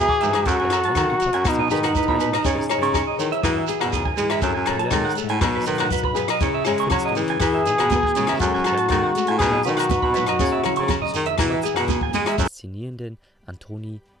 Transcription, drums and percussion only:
0.09 kick medium
0.20 closed hi-hat medium
0.20 shekere medium
0.33 cross-stick medium
0.33 closed hi-hat soft
0.33 low agogo medium
0.45 kick medium
0.45 closed hi-hat soft
0.45 shekere medium
0.70 cross-stick medium
0.70 closed hi-hat soft
0.70 low agogo medium
0.70 shekere medium
0.83 closed hi-hat soft
0.95 kick medium
0.95 cross-stick medium
0.95 closed hi-hat soft
0.95 low agogo medium
0.95 shekere medium
1.20 closed hi-hat soft
1.20 shekere medium
1.33 closed hi-hat soft
1.45 kick medium
1.45 cross-stick medium
1.45 closed hi-hat soft
1.45 low agogo medium
1.45 shekere medium
1.70 closed hi-hat soft
1.70 shekere medium
1.84 cross-stick medium
1.84 closed hi-hat soft
1.84 low agogo medium
1.95 kick medium
1.95 closed hi-hat soft
1.95 shekere medium
2.08 kick medium
2.20 closed hi-hat soft
2.20 shekere medium
2.33 cross-stick medium
2.33 closed hi-hat soft
2.33 low agogo medium
2.45 kick medium
2.45 closed hi-hat soft
2.45 shekere medium
2.69 cross-stick medium
2.69 closed hi-hat soft
2.69 low agogo medium
2.69 shekere medium
2.83 closed hi-hat soft
2.94 kick medium
2.94 cross-stick medium
2.94 closed hi-hat soft
2.94 low agogo medium
2.94 shekere medium
3.19 closed hi-hat soft
3.19 shekere medium
3.32 closed hi-hat soft
3.43 kick medium
3.43 cross-stick medium
3.43 closed hi-hat soft
3.43 low agogo medium
3.43 shekere medium
3.68 closed hi-hat soft
3.68 shekere medium
3.81 cross-stick medium
3.81 closed hi-hat soft
3.81 low agogo medium
3.93 kick medium
3.93 closed hi-hat soft
3.93 shekere medium
4.05 kick medium
4.17 closed hi-hat soft
4.17 shekere medium
4.30 cross-stick medium
4.30 closed hi-hat medium
4.30 low agogo medium
4.42 kick medium
4.42 closed hi-hat soft
4.42 shekere medium
4.66 cross-stick medium
4.66 closed hi-hat medium
4.66 low agogo medium
4.79 closed hi-hat soft
4.91 kick medium
4.91 cross-stick medium
4.91 closed hi-hat soft
4.91 low agogo medium
4.91 shekere medium
5.15 closed hi-hat soft
5.15 shekere medium
5.29 closed hi-hat soft
5.41 kick medium
5.41 cross-stick medium
5.41 closed hi-hat soft
5.41 low agogo medium
5.41 shekere medium
5.66 closed hi-hat soft
5.66 shekere medium
5.78 cross-stick medium
5.78 closed hi-hat soft
5.78 low agogo medium
5.90 kick medium
5.90 closed hi-hat soft
5.90 shekere medium
6.04 kick medium
6.16 closed hi-hat soft
6.16 shekere medium
6.28 cross-stick medium
6.28 closed hi-hat soft
6.28 low agogo medium
6.40 kick medium
6.40 closed hi-hat soft
6.40 shekere medium
6.65 cross-stick medium
6.65 closed hi-hat soft
6.65 low agogo medium
6.65 shekere medium
6.78 closed hi-hat soft
6.90 kick medium
6.90 cross-stick medium
6.90 closed hi-hat soft
6.90 low agogo medium
6.90 shekere medium
7.15 closed hi-hat soft
7.15 shekere medium
7.27 closed hi-hat soft
7.40 kick medium
7.40 cross-stick medium
7.40 closed hi-hat soft
7.40 muted conga soft
7.40 low agogo medium
7.40 shekere medium
7.65 closed hi-hat soft
7.65 shekere medium
7.78 cross-stick medium
7.78 closed hi-hat soft
7.78 low agogo medium
7.89 kick medium
7.89 closed hi-hat soft
7.89 muted conga soft
7.89 high conga medium
7.89 shekere medium
8.03 kick medium
8.15 closed hi-hat soft
8.15 shekere medium
8.27 cross-stick medium
8.27 closed hi-hat medium
8.27 low agogo medium
8.39 kick medium
8.39 closed hi-hat soft
8.39 shekere medium
8.64 cross-stick medium
8.64 closed hi-hat soft
8.64 muted conga soft
8.64 low agogo medium
8.64 shekere medium
8.77 closed hi-hat soft
8.89 kick medium
8.89 cross-stick medium
8.89 closed hi-hat soft
8.89 high conga medium
8.89 low agogo medium
8.89 shekere medium
9.15 closed hi-hat soft
9.15 shekere medium
9.27 closed hi-hat soft
9.39 kick medium
9.39 cross-stick medium
9.39 closed hi-hat medium
9.39 muted conga soft
9.39 low agogo medium
9.39 shekere medium
9.64 closed hi-hat soft
9.64 shekere medium
9.77 cross-stick medium
9.77 closed hi-hat soft
9.77 low agogo medium
9.89 kick medium
9.89 closed hi-hat soft
9.89 muted conga soft
9.89 high conga medium
9.89 shekere medium
10.02 kick medium
10.14 closed hi-hat soft
10.14 shekere medium
10.26 cross-stick medium
10.26 closed hi-hat medium
10.26 low agogo medium
10.39 kick medium
10.39 closed hi-hat soft
10.39 muted conga soft
10.39 high conga soft
10.39 shekere medium
10.64 cross-stick medium
10.64 closed hi-hat soft
10.64 muted conga soft
10.64 low conga soft
10.64 low agogo medium
10.76 closed hi-hat soft
10.88 kick medium
10.88 cross-stick medium
10.88 closed hi-hat soft
10.88 high conga medium
10.88 low conga medium
10.88 low agogo medium
10.88 shekere medium
11.13 closed hi-hat soft
11.13 shekere medium
11.26 closed hi-hat soft
11.38 kick medium
11.38 cross-stick medium
11.38 closed hi-hat soft
11.38 muted conga soft
11.38 low agogo medium
11.38 shekere medium
11.63 closed hi-hat soft
11.63 shekere medium
11.76 cross-stick medium
11.76 closed hi-hat soft
11.76 low agogo medium
11.88 kick medium
11.88 closed hi-hat soft
11.88 muted conga soft
11.88 high conga medium
11.88 shekere medium
12.01 kick medium
12.13 closed hi-hat soft
12.13 high conga medium
12.13 shekere medium
12.26 cross-stick medium
12.26 closed hi-hat soft
12.26 low agogo medium
12.38 kick medium
12.38 closed hi-hat soft
12.38 muted conga soft
12.38 shekere medium

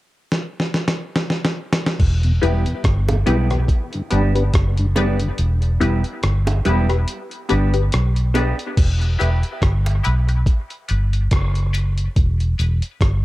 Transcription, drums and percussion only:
0.32 snare medium
0.60 snare medium
0.74 snare medium
0.88 snare medium
1.16 snare medium
1.30 snare medium
1.45 snare medium
1.73 snare loud
1.86 snare medium
2.00 kick medium
2.00 crash medium
2.23 closed hi-hat soft
2.43 closed hi-hat medium
2.66 closed hi-hat medium
2.84 kick loud
2.84 cross-stick loud
2.84 closed hi-hat medium
3.08 closed hi-hat medium
3.08 high bongo medium
3.27 closed hi-hat medium
3.27 low bongo medium
3.50 cross-stick medium
3.50 closed hi-hat soft
3.68 kick loud
3.68 closed hi-hat medium
3.93 closed hi-hat soft
4.11 closed hi-hat medium
4.36 closed hi-hat medium
4.54 kick loud
4.54 cross-stick loud
4.54 closed hi-hat medium
4.77 closed hi-hat medium
4.96 closed hi-hat medium
4.96 high bongo medium
4.96 low bongo medium
5.20 closed hi-hat medium
5.38 closed hi-hat medium
5.62 closed hi-hat soft
5.81 closed hi-hat medium
6.04 closed hi-hat soft
6.23 cross-stick loud
6.23 closed hi-hat medium
6.47 closed hi-hat medium
6.47 high bongo medium
6.65 closed hi-hat medium
6.65 low bongo medium
6.90 cross-stick medium
6.90 closed hi-hat soft
7.08 closed hi-hat medium
7.31 closed hi-hat soft
7.49 closed hi-hat medium
7.74 closed hi-hat soft
7.92 cross-stick loud
7.92 closed hi-hat medium
8.16 closed hi-hat medium
8.35 closed hi-hat medium
8.35 high bongo medium
8.35 low bongo medium
8.59 closed hi-hat medium
8.77 kick loud
8.77 closed hi-hat medium
8.77 crash medium
9.02 closed hi-hat medium
9.21 closed hi-hat medium
9.21 high bongo soft
9.43 closed hi-hat medium
9.62 kick loud
9.62 cross-stick loud
9.62 closed hi-hat medium
9.86 closed hi-hat medium
9.86 high bongo medium
10.04 closed hi-hat medium
10.04 low bongo medium
10.29 closed hi-hat soft
10.46 kick loud
10.46 closed hi-hat medium
10.70 closed hi-hat soft
10.89 closed hi-hat medium
11.13 closed hi-hat medium
11.31 kick loud
11.31 cross-stick loud
11.31 closed hi-hat medium
11.55 closed hi-hat medium
11.75 closed hi-hat medium
11.75 high bongo medium
11.75 low bongo medium
11.98 closed hi-hat medium
12.16 kick loud
12.16 closed hi-hat medium
12.40 closed hi-hat medium
12.60 closed hi-hat medium
12.60 high bongo soft
12.82 closed hi-hat medium
13.01 kick loud
13.01 cross-stick loud
13.01 closed hi-hat medium

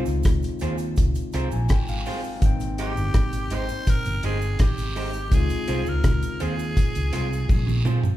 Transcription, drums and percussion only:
0.06 closed hi-hat soft
0.06 cabasa medium
0.23 kick loud
0.23 cross-stick medium
0.23 closed hi-hat medium
0.23 cabasa medium
0.42 closed hi-hat soft
0.42 cabasa soft
0.59 closed hi-hat medium
0.59 cabasa medium
0.78 closed hi-hat soft
0.78 cabasa medium
0.96 kick loud
0.96 closed hi-hat medium
0.96 cabasa medium
1.15 closed hi-hat medium
1.15 cabasa medium
1.32 closed hi-hat medium
1.32 cabasa soft
1.51 cabasa medium
1.69 kick loud
1.69 cross-stick loud
1.69 closed hi-hat medium
1.69 cabasa medium
1.69 long guiro medium
1.88 closed hi-hat soft
1.88 cabasa medium
2.06 open hi-hat medium
2.06 cabasa medium
2.24 cabasa medium
2.42 kick loud
2.42 closed hi-hat medium
2.42 cabasa medium
2.60 closed hi-hat medium
2.60 cabasa medium
2.78 closed hi-hat medium
2.78 cabasa medium
2.97 cabasa medium
3.14 kick loud
3.14 cross-stick loud
3.14 closed hi-hat medium
3.14 cabasa medium
3.33 closed hi-hat medium
3.33 cabasa medium
3.50 closed hi-hat medium
3.50 cabasa soft
3.69 closed hi-hat soft
3.69 cabasa medium
3.86 kick loud
3.86 closed hi-hat loud
3.86 cabasa medium
4.05 closed hi-hat medium
4.05 cabasa medium
4.23 closed hi-hat medium
4.23 cabasa soft
4.42 cabasa medium
4.59 kick loud
4.59 cross-stick loud
4.59 closed hi-hat medium
4.59 cabasa medium
4.59 long guiro medium
4.78 closed hi-hat soft
4.78 cabasa medium
4.96 open hi-hat medium
4.96 cabasa soft
5.13 closed hi-hat soft
5.13 cabasa medium
5.32 kick loud
5.32 closed hi-hat medium
5.32 cabasa medium
5.50 closed hi-hat medium
5.50 cabasa medium
5.68 closed hi-hat medium
5.68 cabasa soft
5.86 cabasa medium
6.04 kick loud
6.04 cross-stick loud
6.04 closed hi-hat medium
6.04 cabasa medium
6.23 closed hi-hat medium
6.23 cabasa medium
6.40 closed hi-hat medium
6.40 cabasa medium
6.59 cabasa medium
6.77 kick loud
6.77 closed hi-hat medium
6.77 cabasa medium
6.95 closed hi-hat medium
6.95 cabasa medium
7.13 closed hi-hat medium
7.13 cabasa soft
7.33 cabasa medium
7.49 kick loud
7.49 high tom medium
7.49 cabasa medium
7.49 long guiro medium
7.67 mid tom medium
7.67 cabasa medium
7.85 mid tom medium
7.85 cabasa medium
8.03 floor tom medium
8.03 cabasa medium

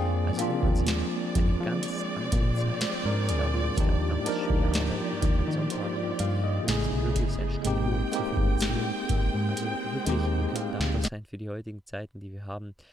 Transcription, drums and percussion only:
0.39 closed hi-hat medium
0.63 kick loud
0.87 snare loud
0.87 closed hi-hat medium
1.35 kick loud
1.35 closed hi-hat medium
1.83 closed hi-hat medium
2.32 kick loud
2.32 closed hi-hat medium
2.81 snare loud
2.81 closed hi-hat medium
3.29 closed hi-hat medium
3.77 kick loud
3.77 closed hi-hat medium
4.26 closed hi-hat medium
4.50 kick loud
4.74 snare loud
4.74 closed hi-hat medium
5.22 kick loud
5.22 closed hi-hat medium
5.70 closed hi-hat medium
6.19 closed hi-hat medium
6.68 snare loud
6.68 closed hi-hat medium
7.16 kick medium
7.16 closed hi-hat medium
7.65 closed hi-hat medium
8.13 closed hi-hat medium
8.37 kick loud
8.61 snare loud
8.61 closed hi-hat medium
9.09 kick loud
9.09 closed hi-hat medium
9.57 closed hi-hat medium
10.06 closed hi-hat medium
10.56 closed hi-hat medium
10.81 snare medium
11.04 snare loud
11.04 closed hi-hat medium

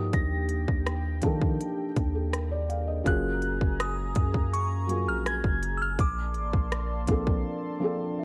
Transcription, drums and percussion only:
0.13 kick loud
0.13 closed hi-hat medium
0.49 closed hi-hat medium
0.68 kick medium
0.86 cross-stick loud
0.86 closed hi-hat medium
1.22 kick medium
1.22 closed hi-hat medium
1.41 kick loud
1.61 closed hi-hat medium
1.96 kick medium
1.96 closed hi-hat medium
2.33 cross-stick loud
2.33 closed hi-hat medium
2.70 closed hi-hat medium
3.06 kick loud
3.06 closed hi-hat medium
3.42 closed hi-hat medium
3.61 kick medium
3.80 cross-stick loud
3.80 closed hi-hat medium
4.15 kick medium
4.15 closed hi-hat medium
4.34 kick loud
4.54 closed hi-hat medium
4.89 closed hi-hat medium
5.26 cross-stick loud
5.26 closed hi-hat medium
5.44 kick medium
5.63 closed hi-hat medium
5.99 kick loud
5.99 closed hi-hat medium
6.34 closed hi-hat medium
6.54 kick medium
6.72 cross-stick loud
6.72 closed hi-hat medium
7.07 kick medium
7.07 closed hi-hat medium
7.27 kick medium

